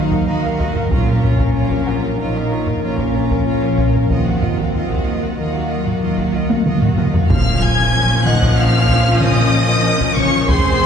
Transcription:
Already playing: D#2 D#3 F#3 A#3 D#4 F#4 A#4 C5 D#5 F5 C6
0.10 A#4 F5 F#5, taiko
0.26 D#2 D#3 A#3 F#4 D#5 F5 A#5
0.42 A#4 F5 F#5
0.58 F#4 D#5 F5, taiko
0.74 A#4 F5 F#5, taiko low-mid
0.89 A#1 A#2 F3 A#3 C#4 F4 A#4 C#5 A#5, taiko
1.06 A#4 F5
1.22 F4 C#5 A#5, taiko low-mid
1.38 A#4 F5, taiko
1.54 A#1 A#2 F4 C#5 A#5
1.70 A#4 F5, taiko
1.86 F4 C#5 F#5 A#5
2.03 A#4 F5
2.17 A#1 A#2 D#4 F4 C#5 A#5
2.35 A#4 F5
2.51 F4 C#5 A#5
2.67 A#4 F5, taiko low-mid
2.82 A#1 A#2 C#4 F4 C#5 A#5
2.99 A#4 F5, taiko
3.15 F4 C#5 A#5
3.31 A#4 F5, taiko
3.46 A#1 A#2 F4 C#5 A#5
3.62 A#4 F5
3.77 F4 C#5 A#5, taiko
3.94 A#4 F5, taiko low-mid
4.09 D#2 D#3 F#3 C4 F4 D#5 F#5, taiko
4.25 F#4 F5 F#5
4.41 F4 D#5 F#5, taiko low-mid
4.57 F#4 F5 F#5, taiko
4.74 D#2 D#3 F4 D#5 F#5
4.90 F#4 F5 F#5, taiko
5.05 F4 D#5 F#5
5.21 F#4 F5 F#5
5.38 D#2 D#3 A#3 F4 D#5 F#5
5.53 F#4 F5 F#5
5.69 F4 D#5 F#5
5.86 F#4 F5 F#5, taiko low-mid
6.01 D#2 D#3 F4 D#5 F#5
6.18 F#4 F5 F#5, taiko
6.33 F4 D#5 F#5
6.49 F#4 F5 F#5, taiko high
6.66 D#2 D#3 F4 D#5 F#5, taiko mid
6.81 F#4 F5 F#5, taiko low-mid
6.98 F4 D#5 F#5, taiko mid
7.13 F#4 F5 F#5, taiko low
7.29 A#1 A#2 F3 C#4 A#4 F5 G#5 F6, taiko, impact
7.61 G#5 G#6
8.25 D#4 D#5 F#5 F#6, taiko mid
8.42 taiko
8.57 F5 F6
8.90 taiko
9.21 D#5 D#6, taiko mid
9.37 taiko mid
9.85 A#4
10.01 taiko
10.17 C#5 C#6, taiko mid
10.48 F1 F2 G#3 C4 G#4 C5 C6, taiko

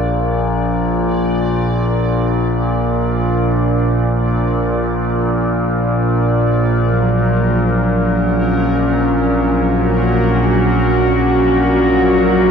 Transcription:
Already playing: A#1 A#2 D5
6.84 F#3 A#4
8.27 C#4
9.79 F#4
11.61 A#4

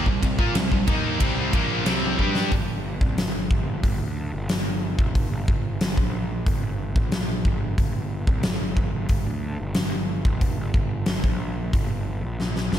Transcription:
0.06 C2 C3 G3, kick
0.22 C2 C3 G3, kick, ride
0.39 A#2 A#3 F4, kick
0.55 C2 C3 G3, snare, ride
0.72 C2 C3 G3, kick
0.87 D#2 D#3 A#3 D#4, kick, ride
1.19 C2 C3 G3 C4, kick, ride
1.53 A#1 A#2 F3 A#3, kick, ride
1.86 C2 C3 G3 C4, snare, ride
2.18 G2 G3 D4 G4, kick
2.35 snare
2.52 G1, kick, open hi-hat
2.68 G1
3.01 C2, kick
3.18 G1, snare, open hi-hat
3.35 G1
3.50 G1, kick
3.67 G1
3.83 G1, kick, open hi-hat
4.00 D2
4.33 G1
4.49 G1, snare, open hi-hat
4.98 F1, kick
5.15 kick, open hi-hat
5.30 G1
5.48 G1, kick
5.81 G1, snare, open hi-hat
5.97 A#1, kick
6.46 G1, kick, open hi-hat
6.62 G1
6.96 A#1, kick
7.12 snare, open hi-hat
7.45 G1, kick
7.78 G1, kick, open hi-hat
7.95 G1
8.27 C2, kick
8.43 G1, snare, open hi-hat
8.60 G1
8.76 G1, kick
8.93 G1
9.09 G1, kick, open hi-hat
9.26 D2
9.60 G1
9.75 G1, snare, open hi-hat
10.25 F1, kick
10.41 kick, open hi-hat
10.59 G1
10.74 G1, kick
11.06 G1, snare, open hi-hat
11.24 A#1, kick
11.73 G1, kick, open hi-hat
11.90 G1
12.22 A#1
12.40 snare
12.56 snare
12.71 G1, snare

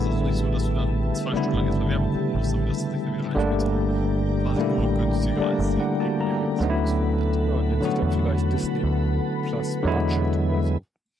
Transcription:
Already playing: A1 D3 G3 A3 B3 E4 G4 B4 E5 A5
1.32 C#3 G3 A3 B3, muted picked electric bass stroke
1.37 D3 E4
1.54 G1
2.15 muted picked electric bass stroke
2.35 A1
3.34 G1 D3 G3 A3 A#3 G4 D5 G5 A#5
3.39 D4
4.56 D3 G3 A3 A#3, muted picked electric bass stroke
4.61 E4
4.78 A1
5.37 D3 G3 A3 A#3 D5, muted picked electric bass stroke
5.42 D4
5.59 G1
5.80 G3 E4 F#5
6.00 A#3 F#4 A5
6.21 A#3 G4 A#5
6.41 C#4 A4
6.59 D2 D3 F#3 A3 B3 A4 B4 F#5 B5
6.63 D#4
6.70 E4
7.81 D3 F#3 A3 B3, muted picked electric bass stroke
7.85 F#4
8.02 E2
8.63 muted picked electric bass stroke
8.84 D2
9.83 E2 D3 F#3 G#3 B3 G#4 E5
9.88 E4

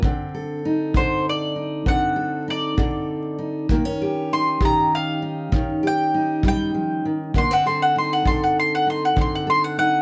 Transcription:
0.03 D3 C4, kick
0.35 A4
0.65 D#4
0.94 D3 A4 C5, kick
1.29 D5
1.56 D#4
1.86 D3 C4 F#5, kick
2.16 A4
2.48 D#4 D5
2.77 D3 A4, kick
3.38 D#4
3.69 D#3 A#3, kick
3.85 C#4
4.02 G4
4.33 D#4 C6
4.60 D#3 G4, kick
4.65 A#5
4.95 F5
5.22 D#4
5.52 D#3 C#4, kick
5.83 G4
5.87 G5
6.14 D#4
6.43 G3, kick
6.48 G5
6.74 F3
7.05 D#3
7.34 D3 A#3 C6, kick
7.51 C4 F#5
7.66 A4 C6
7.82 F#5
7.96 D#4 C6
8.13 F#5
8.25 D3 A4 C6, kick
8.44 F#5
8.59 C6
8.75 F#5
8.87 D#4 C6
9.05 F#5
9.16 D3 C4, kick
9.21 C6
9.35 F#5
9.47 A4 C6
9.64 F#5
9.78 D#4 F#5

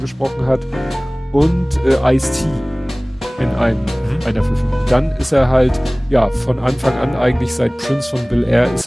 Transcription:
Already playing: B1
0.24 A#4, snare
0.41 F1, brush sweep
0.72 D3 G3 C4 F4
0.90 A4, snare, hi-hat pedal
1.40 C2 A#4, brush sweep, snare
1.73 A#4, kick
1.90 C5, snare, hi-hat pedal
2.22 D3 G3 C4 E4
2.39 G1, brush sweep
2.89 snare, hi-hat pedal
3.21 B4, muted upright bass stroke, snare, ride
3.38 B1 C#3 F#3 B3 D#4, brush sweep
3.87 A#4, snare, hi-hat pedal
4.20 snare
4.37 F#1 B4, brush sweep
4.72 B4
4.86 D#5, snare, hi-hat pedal
5.19 muted upright bass stroke, kick, snare
5.36 F1, brush sweep
5.68 C3 F3 A#3 D#4, kick
5.85 snare, hi-hat pedal
6.19 A#4
6.34 A#1, brush sweep
6.67 snare
6.83 C3 F3 A#3 F4 G#4, snare, hi-hat pedal
7.32 D#2 A#4, brush sweep
7.69 A#4
7.83 D5, snare, hi-hat pedal
8.15 snare
8.31 A#1, brush sweep
8.64 F3 A#3 D#4 G4, snare

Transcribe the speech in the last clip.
gesprochen hat. Und äh, Ice-T in einem mhm. einer Verfilmung. Und dann ist er halt, ja, von Anfang an eigentlich seit Prince von Bill Air ist